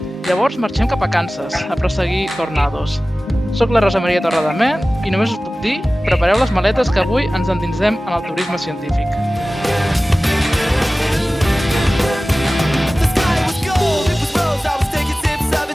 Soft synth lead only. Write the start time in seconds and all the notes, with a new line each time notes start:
0.77 G5
1.28 D#5
1.79 D#5
2.06 G5
3.82 F5
4.84 G5
5.28 A#5
5.35 G#5
5.85 D#5
6.87 A#5
7.89 G#5
8.40 G#5
8.91 F5
11.96 E5
12.97 F#5
13.48 G#5
13.99 D#5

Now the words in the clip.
llavors marxem cap a Kansas a perseguir tornados. Soc la Rosa Maria Torredemé i només us puc dir, prepareu les maletes que avui ens endinsem en el turisme científic.